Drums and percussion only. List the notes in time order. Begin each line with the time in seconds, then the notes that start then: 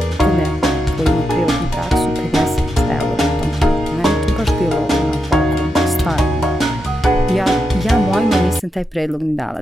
0.01 ride
0.10 snare
0.20 kick, ride
0.45 ride
0.63 snare, ride
0.87 kick, ride
0.97 snare
1.06 kick, ride
1.30 ride
1.48 snare, ride
1.72 ride
1.81 snare
1.91 kick, ride
2.16 ride
2.34 snare, ride
2.58 kick, ride
2.67 snare
2.76 kick, ride
3.00 ride
3.19 snare, ride
3.43 ride
3.52 snare
3.61 kick, ride
3.86 ride
4.04 snare, ride
4.28 kick, ride
4.37 snare
4.47 kick, ride
4.71 ride
4.89 snare, ride
5.13 ride
5.22 snare
5.32 kick, ride
5.57 ride
5.75 snare, ride
5.99 kick, ride
6.08 snare
6.18 kick, ride
6.42 ride
6.60 snare, ride
6.84 ride
7.04 kick, ride
7.28 ride
7.46 snare, ride
7.70 kick, ride
7.80 snare
7.89 kick, ride
8.13 ride
8.31 snare, ride
8.55 ride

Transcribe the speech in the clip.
kod nekog ko ima privatnu praksu 50 eura u tom trenutku. Meni to baš bilo onako ogromno, stvarno ja, ja mojima nisam taj predlog ni dala.